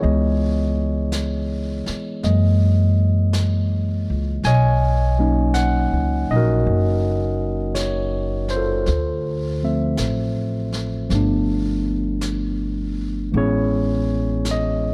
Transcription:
Already playing: E4 G#4 C#5
0.01 C#2 E3 G#3 B3 D#5, brush sweep
1.12 brush sweep, snare, hi-hat pedal
1.86 muted upright bass stroke, snare
2.23 F#2 E3 G#3 A#3 D#5, brush sweep, snare
3.33 brush sweep, snare, hi-hat pedal
4.10 C#2
4.43 B1 C#5 D#5 G#5, brush sweep, snare
5.19 F#3 A#3 C#4 D#4
5.54 F#5, brush sweep, snare, hi-hat pedal
5.93 C#2
6.30 A#1 D#4 D#5
6.36 F#4 A#4
6.64 F#1, brush sweep
7.75 C#5, brush sweep, snare, hi-hat pedal
8.48 C5, snare
8.55 F4 A4
8.86 D2, brush sweep, snare
9.63 F3 A3 C4 E5
9.97 A1, brush sweep, snare, hi-hat pedal
10.72 snare
11.09 G1 F3 A3 B3, brush sweep, snare
11.15 D4
12.21 brush sweep, snare, hi-hat pedal
13.32 A1 E3 G#3 B3, brush sweep
13.36 C#4 E4 G#4 C#5
14.45 brush sweep, snare, hi-hat pedal
14.51 D#5

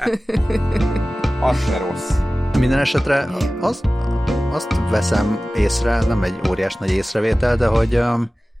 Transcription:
0.37 F1 A3 D4 F4 A4, kick
0.60 F2 C3
0.80 A1 A3 D4 F4 C5, kick, cross-stick, open hi-hat
1.03 F2 C3
1.24 C2, kick, cross-stick
1.46 F2 C3
1.67 A3 D4 F4 C5, kick, open hi-hat
1.90 F2 C3
2.10 F1, kick
2.33 F2 C3
2.54 E1 A3 D4 F4 C5, kick, closed hi-hat
2.77 F2 C3
2.97 kick, cross-stick
3.21 F2 C3
3.41 A3 D4 F4 C5, kick, closed hi-hat
3.63 F2 C3
3.84 A#1 A#3 C#4 F4 A#4, kick
4.07 A#2 F3
4.27 C#2 A#3 C4 C#4 F4 C5, kick, cross-stick, open hi-hat
4.71 F2, kick, cross-stick
4.94 A#2 F3
5.14 A#3 C4 C#4 F4 C5, kick, open hi-hat
5.37 A#2 F3
5.58 A#1, kick
5.81 A#2 F3
6.02 A1 A#3 C4 C#4 F4 C5, kick, closed hi-hat
6.44 kick, cross-stick
6.68 A#2 F3
6.88 A#3 C4 C#4 F4 C5, kick, closed hi-hat
7.11 C4 C#4
7.32 F1 C4 F4 A4 C5, kick
7.54 F2 C3
7.75 A1, kick, cross-stick, open hi-hat
7.98 F2 C3

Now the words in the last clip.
az se rossz. Minden esetre az, azt veszem észre, nem egy óriás nagy észrevétel, de hogy um,